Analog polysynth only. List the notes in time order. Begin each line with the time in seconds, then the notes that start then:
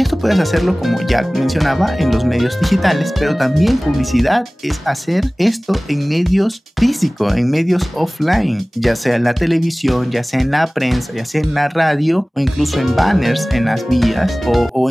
0.31 D#4 F4 G#4 C5
1.22 G#4 A#4
1.35 D#4 F4 G#4 D#5
1.61 D#4 F4 G#4 A#4
1.86 G#4 A#4
2.00 D#4 F4 G#4 C5
2.77 D#4 F4 G#4 C5
3.81 D#4 F4 G#4 D#5
12.73 F4 F#4 A#4 C#5
13.64 A#4 C#5
13.76 F4 F#4 A#4 C#5
14.02 F4 F#4 A#4 C5
14.28 A#4 C#5
14.42 F4 F#4 A#4 D#5